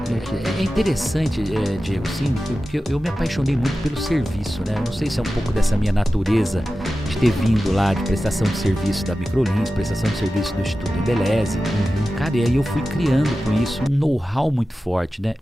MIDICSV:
0, 0, Header, 1, 7, 480
1, 0, Start_track
1, 0, Key_signature, -2, "minor"
1, 0, Tempo, 400000
1, 1512, Time_signature, 4, 2, 24, 8
1, 16646, End_track
2, 0, Start_track
2, 0, Title_t, "Analog synth pad"
2, 0, Program_c, 0, 89
2, 9192, Note_on_c, 0, 55, 83
2, 9192, Note_on_c, 0, 62, 80
2, 9192, Note_on_c, 0, 82, 93
2, 16646, Note_off_c, 0, 55, 0
2, 16646, Note_off_c, 0, 62, 0
2, 16646, Note_off_c, 0, 82, 0
2, 16646, End_track
3, 0, Start_track
3, 0, Title_t, "Supersaw synth"
3, 0, Program_c, 1, 81
3, 915, Note_on_c, 1, 55, 93
3, 915, Note_on_c, 1, 62, 89
3, 915, Note_on_c, 1, 67, 105
3, 1022, Note_off_c, 1, 55, 0
3, 1022, Note_off_c, 1, 62, 0
3, 1022, Note_off_c, 1, 67, 0
3, 2834, Note_on_c, 1, 67, 106
3, 2835, Note_on_c, 1, 55, 94
3, 2835, Note_on_c, 1, 62, 87
3, 2942, Note_off_c, 1, 55, 0
3, 2942, Note_off_c, 1, 62, 0
3, 2942, Note_off_c, 1, 67, 0
3, 4755, Note_on_c, 1, 55, 95
3, 4755, Note_on_c, 1, 62, 87
3, 4755, Note_on_c, 1, 67, 109
3, 4862, Note_off_c, 1, 55, 0
3, 4862, Note_off_c, 1, 62, 0
3, 4862, Note_off_c, 1, 67, 0
3, 6674, Note_on_c, 1, 55, 95
3, 6674, Note_on_c, 1, 62, 89
3, 6674, Note_on_c, 1, 67, 103
3, 6781, Note_off_c, 1, 55, 0
3, 6781, Note_off_c, 1, 62, 0
3, 6781, Note_off_c, 1, 67, 0
3, 8595, Note_on_c, 1, 55, 96
3, 8595, Note_on_c, 1, 62, 86
3, 8595, Note_on_c, 1, 67, 106
3, 8702, Note_off_c, 1, 55, 0
3, 8702, Note_off_c, 1, 62, 0
3, 8702, Note_off_c, 1, 67, 0
3, 10514, Note_on_c, 1, 55, 93
3, 10515, Note_on_c, 1, 62, 88
3, 10515, Note_on_c, 1, 67, 106
3, 10622, Note_off_c, 1, 55, 0
3, 10622, Note_off_c, 1, 62, 0
3, 10622, Note_off_c, 1, 67, 0
3, 12434, Note_on_c, 1, 55, 93
3, 12434, Note_on_c, 1, 62, 87
3, 12434, Note_on_c, 1, 67, 105
3, 12542, Note_off_c, 1, 55, 0
3, 12542, Note_off_c, 1, 62, 0
3, 12542, Note_off_c, 1, 67, 0
3, 14354, Note_on_c, 1, 55, 94
3, 14354, Note_on_c, 1, 62, 87
3, 14354, Note_on_c, 1, 67, 106
3, 14462, Note_off_c, 1, 55, 0
3, 14462, Note_off_c, 1, 62, 0
3, 14462, Note_off_c, 1, 67, 0
3, 16274, Note_on_c, 1, 55, 82
3, 16274, Note_on_c, 1, 62, 74
3, 16274, Note_on_c, 1, 67, 86
3, 16448, Note_off_c, 1, 55, 0
3, 16448, Note_off_c, 1, 62, 0
3, 16448, Note_off_c, 1, 67, 0
3, 16646, End_track
4, 0, Start_track
4, 0, Title_t, "Cello"
4, 0, Program_c, 2, 42
4, 9192, Note_on_c, 2, 55, 100
4, 9818, Note_off_c, 2, 55, 0
4, 9913, Note_on_c, 2, 55, 102
4, 10538, Note_off_c, 2, 55, 0
4, 10633, Note_on_c, 2, 55, 88
4, 11013, Note_off_c, 2, 55, 0
4, 13032, Note_on_c, 2, 58, 104
4, 13658, Note_off_c, 2, 58, 0
4, 13752, Note_on_c, 2, 57, 103
4, 14378, Note_off_c, 2, 57, 0
4, 14472, Note_on_c, 2, 55, 92
4, 14853, Note_off_c, 2, 55, 0
4, 16646, End_track
5, 0, Start_track
5, 0, Title_t, "Wobble bass"
5, 0, Program_c, 3, 39
5, 194, Note_on_c, 3, 33, 101
5, 293, Note_off_c, 3, 33, 0
5, 1272, Note_on_c, 3, 31, 97
5, 1493, Note_off_c, 3, 31, 0
5, 1512, Note_on_c, 3, 31, 94
5, 1854, Note_off_c, 3, 31, 0
5, 2114, Note_on_c, 3, 33, 100
5, 2213, Note_off_c, 3, 33, 0
5, 2231, Note_on_c, 3, 33, 99
5, 2693, Note_off_c, 3, 33, 0
5, 2711, Note_on_c, 3, 31, 94
5, 3173, Note_off_c, 3, 31, 0
5, 4034, Note_on_c, 3, 33, 99
5, 4133, Note_off_c, 3, 33, 0
5, 4152, Note_on_c, 3, 33, 100
5, 4613, Note_off_c, 3, 33, 0
5, 5111, Note_on_c, 3, 29, 94
5, 5214, Note_off_c, 3, 29, 0
5, 5234, Note_on_c, 3, 29, 99
5, 5333, Note_off_c, 3, 29, 0
5, 5351, Note_on_c, 3, 31, 99
5, 5694, Note_off_c, 3, 31, 0
5, 5953, Note_on_c, 3, 33, 101
5, 6053, Note_off_c, 3, 33, 0
5, 6071, Note_on_c, 3, 33, 100
5, 6533, Note_off_c, 3, 33, 0
5, 6551, Note_on_c, 3, 31, 98
5, 7013, Note_off_c, 3, 31, 0
5, 7874, Note_on_c, 3, 33, 100
5, 7973, Note_off_c, 3, 33, 0
5, 8232, Note_on_c, 3, 38, 94
5, 8693, Note_off_c, 3, 38, 0
5, 9192, Note_on_c, 3, 31, 99
5, 9535, Note_off_c, 3, 31, 0
5, 9794, Note_on_c, 3, 33, 99
5, 9893, Note_off_c, 3, 33, 0
5, 9912, Note_on_c, 3, 33, 100
5, 10373, Note_off_c, 3, 33, 0
5, 10392, Note_on_c, 3, 31, 97
5, 10853, Note_off_c, 3, 31, 0
5, 11714, Note_on_c, 3, 33, 101
5, 11813, Note_off_c, 3, 33, 0
5, 11831, Note_on_c, 3, 33, 100
5, 12293, Note_off_c, 3, 33, 0
5, 12791, Note_on_c, 3, 29, 97
5, 12894, Note_off_c, 3, 29, 0
5, 12914, Note_on_c, 3, 29, 99
5, 13013, Note_off_c, 3, 29, 0
5, 13031, Note_on_c, 3, 31, 96
5, 13374, Note_off_c, 3, 31, 0
5, 13634, Note_on_c, 3, 33, 99
5, 13733, Note_off_c, 3, 33, 0
5, 13752, Note_on_c, 3, 33, 101
5, 14213, Note_off_c, 3, 33, 0
5, 14231, Note_on_c, 3, 31, 99
5, 14693, Note_off_c, 3, 31, 0
5, 15554, Note_on_c, 3, 33, 104
5, 15653, Note_off_c, 3, 33, 0
5, 16646, End_track
6, 0, Start_track
6, 0, Title_t, "Wobble bass"
6, 0, Program_c, 4, 39
6, 0, Note_on_c, 4, 31, 96
6, 174, Note_off_c, 4, 31, 0
6, 311, Note_on_c, 4, 33, 94
6, 1013, Note_off_c, 4, 33, 0
6, 1032, Note_on_c, 4, 31, 95
6, 1253, Note_off_c, 4, 31, 0
6, 1874, Note_on_c, 4, 31, 95
6, 2094, Note_off_c, 4, 31, 0
6, 3672, Note_on_c, 4, 43, 99
6, 3774, Note_off_c, 4, 43, 0
6, 3794, Note_on_c, 4, 31, 100
6, 4015, Note_off_c, 4, 31, 0
6, 4872, Note_on_c, 4, 34, 100
6, 5093, Note_off_c, 4, 34, 0
6, 5714, Note_on_c, 4, 31, 98
6, 5935, Note_off_c, 4, 31, 0
6, 7512, Note_on_c, 4, 43, 98
6, 7615, Note_off_c, 4, 43, 0
6, 7634, Note_on_c, 4, 31, 98
6, 7854, Note_off_c, 4, 31, 0
6, 7992, Note_on_c, 4, 31, 97
6, 8213, Note_off_c, 4, 31, 0
6, 8712, Note_on_c, 4, 33, 96
6, 9054, Note_off_c, 4, 33, 0
6, 9554, Note_on_c, 4, 31, 97
6, 9775, Note_off_c, 4, 31, 0
6, 11351, Note_on_c, 4, 43, 96
6, 11454, Note_off_c, 4, 43, 0
6, 11474, Note_on_c, 4, 31, 97
6, 11694, Note_off_c, 4, 31, 0
6, 12552, Note_on_c, 4, 34, 96
6, 12773, Note_off_c, 4, 34, 0
6, 13394, Note_on_c, 4, 31, 95
6, 13615, Note_off_c, 4, 31, 0
6, 15191, Note_on_c, 4, 43, 100
6, 15294, Note_off_c, 4, 43, 0
6, 15314, Note_on_c, 4, 31, 100
6, 15534, Note_off_c, 4, 31, 0
6, 15671, Note_on_c, 4, 33, 99
6, 16373, Note_off_c, 4, 33, 0
6, 16391, Note_on_c, 4, 31, 97
6, 16612, Note_off_c, 4, 31, 0
6, 16646, End_track
7, 0, Start_track
7, 0, Title_t, "Drums"
7, 71, Note_on_c, 9, 42, 77
7, 191, Note_off_c, 9, 42, 0
7, 311, Note_on_c, 9, 42, 52
7, 431, Note_off_c, 9, 42, 0
7, 552, Note_on_c, 9, 38, 123
7, 552, Note_on_c, 9, 39, 89
7, 552, Note_on_c, 9, 42, 77
7, 672, Note_off_c, 9, 38, 0
7, 672, Note_off_c, 9, 39, 0
7, 672, Note_off_c, 9, 42, 0
7, 791, Note_on_c, 9, 42, 52
7, 911, Note_off_c, 9, 42, 0
7, 914, Note_on_c, 9, 36, 65
7, 1031, Note_on_c, 9, 42, 77
7, 1034, Note_off_c, 9, 36, 0
7, 1151, Note_off_c, 9, 42, 0
7, 1271, Note_on_c, 9, 42, 52
7, 1272, Note_on_c, 9, 36, 109
7, 1391, Note_off_c, 9, 42, 0
7, 1392, Note_off_c, 9, 36, 0
7, 1512, Note_on_c, 9, 36, 121
7, 1512, Note_on_c, 9, 42, 74
7, 1632, Note_off_c, 9, 36, 0
7, 1632, Note_off_c, 9, 42, 0
7, 1751, Note_on_c, 9, 42, 50
7, 1871, Note_off_c, 9, 42, 0
7, 1991, Note_on_c, 9, 42, 78
7, 2111, Note_off_c, 9, 42, 0
7, 2232, Note_on_c, 9, 42, 53
7, 2352, Note_off_c, 9, 42, 0
7, 2472, Note_on_c, 9, 38, 120
7, 2472, Note_on_c, 9, 39, 87
7, 2472, Note_on_c, 9, 42, 78
7, 2592, Note_off_c, 9, 38, 0
7, 2592, Note_off_c, 9, 39, 0
7, 2592, Note_off_c, 9, 42, 0
7, 2712, Note_on_c, 9, 36, 109
7, 2712, Note_on_c, 9, 42, 52
7, 2832, Note_off_c, 9, 36, 0
7, 2832, Note_off_c, 9, 42, 0
7, 2952, Note_on_c, 9, 42, 78
7, 3072, Note_off_c, 9, 42, 0
7, 3074, Note_on_c, 9, 36, 62
7, 3191, Note_on_c, 9, 42, 52
7, 3194, Note_off_c, 9, 36, 0
7, 3311, Note_off_c, 9, 42, 0
7, 3431, Note_on_c, 9, 42, 76
7, 3432, Note_on_c, 9, 36, 118
7, 3551, Note_off_c, 9, 42, 0
7, 3552, Note_off_c, 9, 36, 0
7, 3671, Note_on_c, 9, 42, 52
7, 3791, Note_off_c, 9, 42, 0
7, 3911, Note_on_c, 9, 42, 82
7, 4031, Note_off_c, 9, 42, 0
7, 4152, Note_on_c, 9, 42, 53
7, 4272, Note_off_c, 9, 42, 0
7, 4391, Note_on_c, 9, 38, 115
7, 4391, Note_on_c, 9, 39, 85
7, 4391, Note_on_c, 9, 42, 80
7, 4511, Note_off_c, 9, 38, 0
7, 4511, Note_off_c, 9, 39, 0
7, 4511, Note_off_c, 9, 42, 0
7, 4631, Note_on_c, 9, 42, 53
7, 4751, Note_off_c, 9, 42, 0
7, 4754, Note_on_c, 9, 36, 59
7, 4871, Note_on_c, 9, 42, 81
7, 4874, Note_off_c, 9, 36, 0
7, 4991, Note_off_c, 9, 42, 0
7, 5111, Note_on_c, 9, 36, 105
7, 5111, Note_on_c, 9, 42, 53
7, 5231, Note_off_c, 9, 36, 0
7, 5231, Note_off_c, 9, 42, 0
7, 5351, Note_on_c, 9, 36, 114
7, 5351, Note_on_c, 9, 42, 82
7, 5471, Note_off_c, 9, 36, 0
7, 5471, Note_off_c, 9, 42, 0
7, 5591, Note_on_c, 9, 42, 54
7, 5711, Note_off_c, 9, 42, 0
7, 5831, Note_on_c, 9, 42, 84
7, 5951, Note_off_c, 9, 42, 0
7, 6071, Note_on_c, 9, 42, 55
7, 6191, Note_off_c, 9, 42, 0
7, 6311, Note_on_c, 9, 38, 116
7, 6311, Note_on_c, 9, 39, 90
7, 6311, Note_on_c, 9, 42, 82
7, 6431, Note_off_c, 9, 38, 0
7, 6431, Note_off_c, 9, 39, 0
7, 6431, Note_off_c, 9, 42, 0
7, 6551, Note_on_c, 9, 36, 103
7, 6551, Note_on_c, 9, 42, 55
7, 6671, Note_off_c, 9, 36, 0
7, 6671, Note_off_c, 9, 42, 0
7, 6791, Note_on_c, 9, 42, 85
7, 6911, Note_off_c, 9, 42, 0
7, 6914, Note_on_c, 9, 36, 60
7, 7032, Note_on_c, 9, 42, 55
7, 7034, Note_off_c, 9, 36, 0
7, 7152, Note_off_c, 9, 42, 0
7, 7271, Note_on_c, 9, 36, 119
7, 7272, Note_on_c, 9, 42, 84
7, 7391, Note_off_c, 9, 36, 0
7, 7392, Note_off_c, 9, 42, 0
7, 7512, Note_on_c, 9, 42, 57
7, 7632, Note_off_c, 9, 42, 0
7, 7752, Note_on_c, 9, 42, 86
7, 7872, Note_off_c, 9, 42, 0
7, 7992, Note_on_c, 9, 42, 57
7, 8112, Note_off_c, 9, 42, 0
7, 8232, Note_on_c, 9, 38, 118
7, 8232, Note_on_c, 9, 39, 94
7, 8232, Note_on_c, 9, 42, 82
7, 8352, Note_off_c, 9, 38, 0
7, 8352, Note_off_c, 9, 39, 0
7, 8352, Note_off_c, 9, 42, 0
7, 8472, Note_on_c, 9, 38, 64
7, 8472, Note_on_c, 9, 42, 58
7, 8592, Note_off_c, 9, 38, 0
7, 8592, Note_off_c, 9, 42, 0
7, 8594, Note_on_c, 9, 36, 59
7, 8711, Note_on_c, 9, 38, 79
7, 8711, Note_on_c, 9, 42, 85
7, 8714, Note_off_c, 9, 36, 0
7, 8831, Note_off_c, 9, 38, 0
7, 8831, Note_off_c, 9, 42, 0
7, 8834, Note_on_c, 9, 47, 74
7, 8952, Note_on_c, 9, 36, 104
7, 8952, Note_on_c, 9, 42, 58
7, 8954, Note_off_c, 9, 47, 0
7, 9072, Note_off_c, 9, 36, 0
7, 9072, Note_off_c, 9, 42, 0
7, 9074, Note_on_c, 9, 38, 90
7, 9192, Note_on_c, 9, 36, 120
7, 9192, Note_on_c, 9, 42, 83
7, 9192, Note_on_c, 9, 49, 79
7, 9194, Note_off_c, 9, 38, 0
7, 9312, Note_off_c, 9, 36, 0
7, 9312, Note_off_c, 9, 42, 0
7, 9312, Note_off_c, 9, 49, 0
7, 9432, Note_on_c, 9, 42, 54
7, 9552, Note_off_c, 9, 42, 0
7, 9671, Note_on_c, 9, 42, 86
7, 9791, Note_off_c, 9, 42, 0
7, 9911, Note_on_c, 9, 42, 56
7, 10031, Note_off_c, 9, 42, 0
7, 10152, Note_on_c, 9, 38, 122
7, 10152, Note_on_c, 9, 39, 94
7, 10152, Note_on_c, 9, 42, 85
7, 10272, Note_off_c, 9, 38, 0
7, 10272, Note_off_c, 9, 39, 0
7, 10272, Note_off_c, 9, 42, 0
7, 10392, Note_on_c, 9, 36, 111
7, 10392, Note_on_c, 9, 42, 57
7, 10512, Note_off_c, 9, 36, 0
7, 10512, Note_off_c, 9, 42, 0
7, 10631, Note_on_c, 9, 42, 87
7, 10751, Note_off_c, 9, 42, 0
7, 10754, Note_on_c, 9, 36, 64
7, 10872, Note_on_c, 9, 42, 59
7, 10874, Note_off_c, 9, 36, 0
7, 10992, Note_off_c, 9, 42, 0
7, 11111, Note_on_c, 9, 36, 123
7, 11112, Note_on_c, 9, 42, 83
7, 11231, Note_off_c, 9, 36, 0
7, 11232, Note_off_c, 9, 42, 0
7, 11352, Note_on_c, 9, 42, 53
7, 11472, Note_off_c, 9, 42, 0
7, 11592, Note_on_c, 9, 42, 85
7, 11712, Note_off_c, 9, 42, 0
7, 11832, Note_on_c, 9, 42, 54
7, 11952, Note_off_c, 9, 42, 0
7, 12072, Note_on_c, 9, 38, 126
7, 12072, Note_on_c, 9, 39, 95
7, 12072, Note_on_c, 9, 42, 81
7, 12192, Note_off_c, 9, 38, 0
7, 12192, Note_off_c, 9, 39, 0
7, 12192, Note_off_c, 9, 42, 0
7, 12312, Note_on_c, 9, 42, 53
7, 12432, Note_off_c, 9, 42, 0
7, 12434, Note_on_c, 9, 36, 65
7, 12552, Note_on_c, 9, 42, 85
7, 12554, Note_off_c, 9, 36, 0
7, 12672, Note_off_c, 9, 42, 0
7, 12791, Note_on_c, 9, 36, 114
7, 12791, Note_on_c, 9, 42, 55
7, 12911, Note_off_c, 9, 36, 0
7, 12911, Note_off_c, 9, 42, 0
7, 13031, Note_on_c, 9, 36, 124
7, 13031, Note_on_c, 9, 42, 81
7, 13151, Note_off_c, 9, 36, 0
7, 13151, Note_off_c, 9, 42, 0
7, 13271, Note_on_c, 9, 42, 52
7, 13391, Note_off_c, 9, 42, 0
7, 13512, Note_on_c, 9, 42, 80
7, 13632, Note_off_c, 9, 42, 0
7, 13751, Note_on_c, 9, 42, 52
7, 13871, Note_off_c, 9, 42, 0
7, 13991, Note_on_c, 9, 38, 127
7, 13991, Note_on_c, 9, 39, 97
7, 13991, Note_on_c, 9, 42, 80
7, 14111, Note_off_c, 9, 38, 0
7, 14111, Note_off_c, 9, 39, 0
7, 14111, Note_off_c, 9, 42, 0
7, 14231, Note_on_c, 9, 36, 118
7, 14232, Note_on_c, 9, 42, 51
7, 14351, Note_off_c, 9, 36, 0
7, 14352, Note_off_c, 9, 42, 0
7, 14471, Note_on_c, 9, 42, 80
7, 14591, Note_off_c, 9, 42, 0
7, 14594, Note_on_c, 9, 36, 67
7, 14712, Note_on_c, 9, 42, 53
7, 14714, Note_off_c, 9, 36, 0
7, 14832, Note_off_c, 9, 42, 0
7, 14951, Note_on_c, 9, 36, 126
7, 14951, Note_on_c, 9, 42, 77
7, 15071, Note_off_c, 9, 36, 0
7, 15071, Note_off_c, 9, 42, 0
7, 15191, Note_on_c, 9, 42, 50
7, 15311, Note_off_c, 9, 42, 0
7, 15431, Note_on_c, 9, 42, 79
7, 15551, Note_off_c, 9, 42, 0
7, 15671, Note_on_c, 9, 42, 50
7, 15791, Note_off_c, 9, 42, 0
7, 15912, Note_on_c, 9, 38, 124
7, 15912, Note_on_c, 9, 39, 90
7, 15912, Note_on_c, 9, 42, 76
7, 16032, Note_off_c, 9, 38, 0
7, 16032, Note_off_c, 9, 39, 0
7, 16032, Note_off_c, 9, 42, 0
7, 16152, Note_on_c, 9, 42, 51
7, 16272, Note_off_c, 9, 42, 0
7, 16273, Note_on_c, 9, 36, 65
7, 16392, Note_on_c, 9, 42, 78
7, 16393, Note_off_c, 9, 36, 0
7, 16512, Note_off_c, 9, 42, 0
7, 16646, End_track
0, 0, End_of_file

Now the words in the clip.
Como é que É, é funciona? interessante, eh, Diego, sim, eu- porque eu me apaixonei muito pelo serviço, né? Eu não sei se é um pouco dessa minha natureza de ter vindo lá de prestação de serviço da Microlins, prestação de serviço do Instituto Embeleze. Uhum. Cara, e aí eu fui criando com isso um know-how muito forte, né?